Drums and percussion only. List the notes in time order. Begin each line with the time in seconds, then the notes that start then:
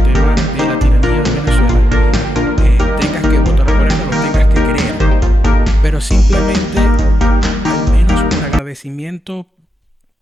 0.15 kick, closed hi-hat
0.37 snare, closed hi-hat
0.59 closed hi-hat
0.81 kick, closed hi-hat
1.03 closed hi-hat
1.25 snare, closed hi-hat
1.47 kick, closed hi-hat
1.69 kick, closed hi-hat
1.91 kick, closed hi-hat
2.14 snare, closed hi-hat
2.36 closed hi-hat
2.58 kick, closed hi-hat
2.80 closed hi-hat
3.02 snare, closed hi-hat
3.24 kick, closed hi-hat
3.46 kick, closed hi-hat
3.68 kick, closed hi-hat
3.90 snare, closed hi-hat
4.12 open hi-hat
4.34 kick, closed hi-hat
4.56 closed hi-hat
4.78 snare, closed hi-hat
5.00 kick, closed hi-hat
5.22 kick, closed hi-hat
5.44 kick, closed hi-hat
5.66 kick, snare
6.11 kick, closed hi-hat, crash
6.32 closed hi-hat
6.55 snare, closed hi-hat
6.77 kick, closed hi-hat
6.99 kick, closed hi-hat
7.21 kick, closed hi-hat
7.43 snare, clap, closed hi-hat
7.65 open hi-hat
7.87 kick, closed hi-hat
8.09 closed hi-hat
8.31 snare, closed hi-hat
8.53 kick, closed hi-hat